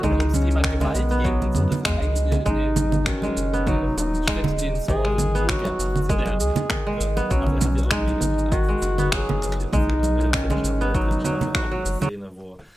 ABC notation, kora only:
X:1
M:4/4
L:1/16
Q:"Swing 16ths" 1/4=99
K:G#m
V:1 name="Kora" clef=bass
G, z3 D, G, z B, F, z3 G, z3 | G, z3 D, G, z B, F, z3 G, z3 | D, G, z B, F, z3 G, z3 D, G, z B, | F, z3 G, z3 D, G, z B, F, z3 |
G, z3 D, G, z B, F, z F, z F F, z F, |]